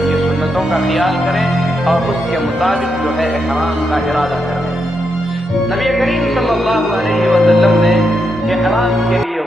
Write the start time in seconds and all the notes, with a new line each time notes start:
Already playing: F#1 F#2 A#4 F5 C#6
0.08 C#4 F6
0.22 C#6
0.32 C#5 A#5
0.46 C#6
0.55 C2 D#4 D#5 F#5 A#5 C6
0.69 C6
0.81 D#6
0.93 F#6
1.03 F1 F2 C4 F5 A5
1.16 C6
1.28 D#6
1.41 F6
1.52 A3 D#6
1.65 C6
1.77 C5 A5
1.89 C6
2.01 A#1 A#2 A#3 C#5 A#5 C#6
2.12 C#6
2.24 A#4 F6
2.38 C#6
2.48 D#2 C4 C5 F#5 C6
2.60 D#6
2.73 F#6
2.85 D#6
2.97 D#4 C6
3.10 D#6
3.21 A#4 F#6
3.34 D#6
3.46 G#4 C6
3.59 D#6
3.71 F#6
3.85 D#6
3.97 F1 F2 C4 A4 F5 C6
4.10 F6
4.23 A6
4.35 F6
4.48 C6
4.61 F6
4.74 A6
4.86 F6
4.98 C6
5.11 F6
5.24 A6
5.36 F6
5.49 A#1 A#2 F4 A#4 C#5 C#6
5.72 G#4
5.97 D#4 F4 A#4 C#6
6.23 C#4 G#4
6.43 F#4 A#4 C5
6.47 F4 F#4 A#4 D#6
6.73 D#4
6.96 A1 A2 D#4 F4 C5 C6
7.21 C6
7.44 D#4 F4
7.70 F4
7.93 D#4 F4
8.41 A#1 A#2 C#4 F4 C#5 A#5
8.66 F4
8.90 A#3 G#4 C#6
9.14 G#4 C#6